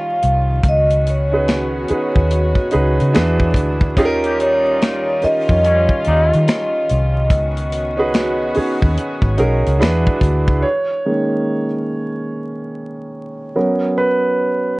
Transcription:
Already playing: string section D#3 G3 C#4 F4, grand piano C#4 D#4 F4 G4 A#4, vibraphone F5
0.22 fingered electric bass C2, closed hi-hat
0.63 fingered electric bass C#2, string section B3 C#4 F#4, kick, closed hi-hat
0.69 vibraphone D#5
0.90 closed hi-hat
1.06 vibraphone C#5, closed hi-hat
1.32 grand piano C#4 D#4 F#4 G#4 B4
1.48 finger snap, snare, closed hi-hat
1.88 grand piano C#4 D#4 F#4 G#4 B4, muted fingered electric bass stroke, closed hi-hat
2.16 fingered electric bass D#2, kick
2.31 closed hi-hat
2.55 kick
2.71 fingered electric bass C#2, grand piano C#4 D#4 F#4 G#4 B4, closed hi-hat
3.00 fingered electric bass C#3, closed hi-hat
3.13 fingered electric bass E2, string section E3 G#3 D4, grand piano D4 E4 F#4 G#4 B4, finger snap, snare, closed hi-hat
3.40 kick
3.54 fingered electric bass D2, kick, closed hi-hat
3.81 kick
3.96 fingered electric bass D#2, string section D#3 G3 C#4 F4, grand piano C#4 D#4 F4 G4 G#4, kick, closed hi-hat
4.05 grand piano A#4
4.24 horn section C#3 A#3 G4, closed hi-hat
4.39 horn section A#2 G3 D#4, vibraphone C#5, closed hi-hat
4.81 finger snap, snare, closed hi-hat
5.21 grand piano C#4 D#4 F4 G4 A#4, vibraphone D#5, muted fingered electric bass stroke, open hi-hat
5.48 fingered electric bass F2, grand piano C#4 D#4 F4 G4 C#5, kick
5.64 horn section A#2 G3 C#4, closed hi-hat
5.89 kick
6.04 fingered electric bass D#2, horn section A#2 G3 D#4, closed hi-hat
6.33 fingered electric bass D#3, closed hi-hat
6.48 finger snap, snare, closed hi-hat
6.89 fingered electric bass C2, closed hi-hat
7.29 fingered electric bass C#2, string section B3 C#4 F#4, kick, closed hi-hat
7.57 closed hi-hat
7.72 closed hi-hat
7.97 grand piano C#4 D#4 F#4 G#4 B4
8.14 finger snap, snare, closed hi-hat
8.54 grand piano C#4 D#4 F#4 G#4 C#5, muted fingered electric bass stroke, open hi-hat
8.82 fingered electric bass D#2, kick
8.97 closed hi-hat
9.22 fingered electric bass G#1, kick
9.37 fingered electric bass B1, grand piano C#4 D#4 F#4 G#4 A#4, closed hi-hat
9.66 fingered electric bass C#2, closed hi-hat
9.79 fingered electric bass E2, string section E3 G#3 D4 F#4, grand piano D4 E4 F#4 G#4 B4, finger snap, snare, closed hi-hat
10.07 kick
10.21 fingered electric bass D2, kick, closed hi-hat
10.48 fingered electric bass C#2, kick
10.62 grand piano C#5
11.06 grand piano D#3 G#3 A#3 C#4
13.55 grand piano F#3 B3 C#4 A#4
13.98 grand piano B4

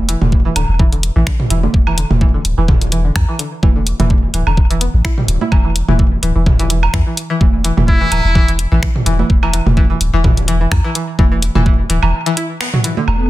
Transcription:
Already playing: sub bass E1
0.09 synth pluck E3, closed hi-hat
0.21 sub bass E1, synth pluck D3, mid tom, high conga
0.32 kick
0.45 synth pluck E3
0.56 sub bass D1, synth pluck D3, closed hi-hat, high woodblock
0.69 sub bass E1
0.79 synth pluck E3, kick
0.92 synth pluck D3, closed hi-hat
1.03 closed hi-hat
1.16 sub bass A1, synth pluck E3
1.27 finger snap, kick
1.40 mid tom
1.50 sub bass E1, synth pluck E3, closed hi-hat
1.63 synth pluck D3, high conga
1.74 sub bass E1, kick
1.87 synth pluck E3, high woodblock
1.98 synth pluck D3, closed hi-hat
2.10 sub bass E1, mid tom, high conga
2.21 synth pluck E3, kick
2.34 synth pluck D3
2.45 sub bass D1, closed hi-hat
2.58 sub bass E1, synth pluck E3
2.68 synth pluck D3, kick, mid tom
2.81 closed hi-hat
2.92 synth pluck E3, closed hi-hat
3.05 synth pluck D3
3.16 sub bass E2, finger snap, kick, high woodblock
3.29 synth pluck E3
3.39 synth pluck D3, closed hi-hat
3.63 sub bass E1, synth pluck E3, kick, high conga
3.76 synth pluck D3
3.87 closed hi-hat
4.00 sub bass E1, synth pluck E3, closed hi-hat, mid tom, high conga
4.10 synth pluck D3, kick
4.34 sub bass D1, synth pluck E3, closed hi-hat
4.47 sub bass E1, synth pluck D3, high woodblock
4.57 kick
4.70 synth pluck E3, closed hi-hat
4.81 synth pluck B3, closed hi-hat
4.94 sub bass A1
5.05 synth pluck E4, finger snap, kick
5.18 synth pluck G3, mid tom
5.28 sub bass D1, closed hi-hat
5.41 synth pluck E4, high conga
5.52 sub bass E1, synth pluck E3, kick, high woodblock
5.65 synth pluck E3
5.76 closed hi-hat
5.88 sub bass E1, synth pluck E3, mid tom, high conga
5.99 synth pluck E3, kick
6.23 sub bass D1, synth pluck E3, closed hi-hat
6.36 sub bass E1, synth pluck E3
6.46 kick, mid tom
6.59 synth pluck E3, closed hi-hat
6.70 synth pluck E3, closed hi-hat
6.83 high woodblock
6.93 sub bass E2, synth pluck E3, finger snap, kick
7.06 synth pluck E3
7.17 closed hi-hat
7.30 synth pluck E3
7.41 sub bass E1, synth pluck E3, kick, high conga
7.64 synth pluck E3, closed hi-hat
7.77 sub bass E1, synth pluck E3, mid tom, high conga
7.88 muted trumpet E4, kick
8.01 synth pluck E3
8.12 sub bass D1, synth pluck E3, closed hi-hat, high woodblock
8.25 sub bass E1
8.35 synth pluck E3, kick
8.48 synth pluck E3, closed hi-hat
8.59 closed hi-hat
8.72 sub bass A1, synth pluck E3
8.83 finger snap, kick
8.96 mid tom
9.06 sub bass E1, synth pluck E3, closed hi-hat
9.19 synth pluck E3, high conga
9.30 sub bass E1, kick
9.43 synth pluck E3, high woodblock
9.53 synth pluck E3, closed hi-hat
9.66 sub bass E1, mid tom, high conga
9.77 synth pluck E3, kick
9.90 synth pluck E3
10.01 sub bass D1, closed hi-hat
10.13 sub bass E1, synth pluck E3
10.24 synth pluck E3, kick, mid tom
10.37 closed hi-hat
10.48 synth pluck E3, closed hi-hat
10.61 synth pluck E3
10.72 sub bass E2, finger snap, kick, high woodblock
10.84 synth pluck E3
10.95 synth pluck E3, closed hi-hat
11.19 sub bass E1, synth pluck E3, kick, high conga
11.32 synth pluck E3
11.42 closed hi-hat
11.55 sub bass E1, synth pluck E3, mid tom, high conga
11.66 synth pluck E3, kick
11.90 sub bass D1, synth pluck E3, closed hi-hat
12.03 sub bass E1, synth pluck E3, high woodblock
12.26 synth pluck E3, closed hi-hat
12.37 synth pluck E4, closed hi-hat
12.61 synth pluck B3, finger snap
12.73 synth pluck F#3, mid tom
12.84 synth pluck E3, closed hi-hat
12.97 synth pluck D3, high conga
13.08 sub bass E1, analog synth pad B3, high woodblock
13.16 analog synth pad A4

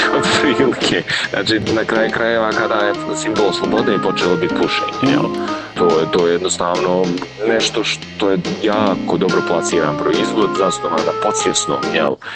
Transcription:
Already playing: tonewheel organ F1
0.02 tonewheel organ A3 D#4 F4 A4
0.25 ride
0.40 tonewheel organ G1, kick, ride
0.81 tonewheel organ A#1, kick, snare, hi-hat pedal, ride
1.10 tonewheel organ A#1, ride
1.24 tonewheel organ C2, kick, ride
1.66 tonewheel organ E2, kick, snare, hi-hat pedal, ride
1.95 hollow-body jazz guitar F3 A3 D#4 G4, ride
2.09 tonewheel organ F2, kick, ride
2.51 tonewheel organ G2 F4, kick, snare, hi-hat pedal, ride
2.80 ride
2.94 tonewheel organ D#2 D#4, kick, ride
3.34 tonewheel organ C2 E4 F4, kick, snare, hi-hat pedal, ride
3.64 hollow-body jazz guitar G#3 C4 D4, ride
3.77 tonewheel organ D2 G4 G#4, kick, ride
4.20 tonewheel organ A#1 A#4, kick, snare, hi-hat pedal, ride
4.49 hollow-body jazz guitar G#3 C4 D4, ride
4.62 tonewheel organ G#1 G#4, kick, ride
4.77 snare
4.91 snare
5.06 tonewheel organ G1 F4, hollow-body jazz guitar G#3 C4 D4, kick, snare, hi-hat pedal, ride
5.34 ride
5.48 tonewheel organ A1 D#4, kick, snare, ride
5.76 hollow-body jazz guitar F3 A3 D#4 G4, tonewheel organ D#4, kick
5.89 tonewheel organ C2, kick, snare, hi-hat pedal, ride
6.18 ride
6.33 tonewheel organ F2, kick
6.75 tonewheel organ D2, kick, snare, hi-hat pedal, ride
7.04 snare, ride
7.17 tonewheel organ C2, kick, ride
7.47 hollow-body jazz guitar A#3 D#4 G4
7.60 tonewheel organ D#2, kick, snare, hi-hat pedal, ride
7.88 ride
8.02 tonewheel organ F2, kick, ride
8.44 tonewheel organ G2, kick, snare, hi-hat pedal, ride
8.72 hollow-body jazz guitar G#3 C4 D4, ride
8.86 tonewheel organ A#2, kick, ride
9.15 tonewheel organ A#2
9.29 tonewheel organ G#2 F4, kick, snare, hi-hat pedal, ride
9.71 tonewheel organ F2 D4, kick, ride
10.13 tonewheel organ D2 F4, hollow-body jazz guitar G#3 C4 D4, kick, snare, hi-hat pedal, ride
10.42 ride
10.55 tonewheel organ C2 G#4, kick, ride
10.96 tonewheel organ A#1 A4, kick, snare, hi-hat pedal, ride
11.39 tonewheel organ A1 G#4, kick, ride
11.82 tonewheel organ A#1 F4, hollow-body jazz guitar F3 A3 D#4 G4, kick, snare, hi-hat pedal, ride

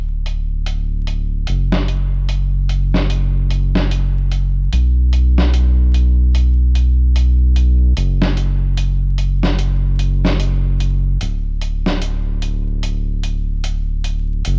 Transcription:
Already playing: analog synth bass D1
0.26 closed hi-hat
0.66 closed hi-hat
1.07 closed hi-hat
1.47 analog synth bass F#1, closed hi-hat
1.72 snare
1.88 closed hi-hat
2.29 closed hi-hat
2.69 closed hi-hat
2.94 snare
3.10 closed hi-hat
3.51 closed hi-hat
3.75 snare
3.91 closed hi-hat
4.31 closed hi-hat
4.72 analog synth bass B1, closed hi-hat
5.13 closed hi-hat
5.38 snare
5.54 closed hi-hat
5.94 closed hi-hat
6.35 closed hi-hat
6.75 closed hi-hat
7.16 closed hi-hat
7.56 closed hi-hat
7.97 analog synth bass F#1, closed hi-hat
8.22 snare
8.37 closed hi-hat
8.77 closed hi-hat
9.18 closed hi-hat
9.43 snare
9.59 closed hi-hat
9.99 closed hi-hat
10.25 snare
10.40 closed hi-hat
10.80 closed hi-hat
11.21 analog synth bass D1, closed hi-hat
11.61 closed hi-hat
11.86 snare
12.02 closed hi-hat
12.42 closed hi-hat
12.83 closed hi-hat
13.23 closed hi-hat
13.64 closed hi-hat
14.04 closed hi-hat
14.45 analog synth bass F#1, closed hi-hat

